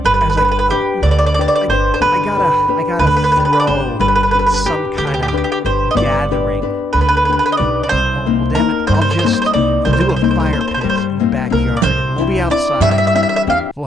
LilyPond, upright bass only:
\new Staff \with { instrumentName = "Upright bass" } { \clef bass \time 6/8 \key c \minor \tempo 4. = 61 g,,4. d,4 g,,8 | g,,4. d,4 g,,8 | g,,4. d,4 g,,8 | g,,4. d,4 b,,8 |
c,4. g,4 c,8 | c,4. g,4 c,8 | \key c \major c,4. g,4 e,16 r16 | }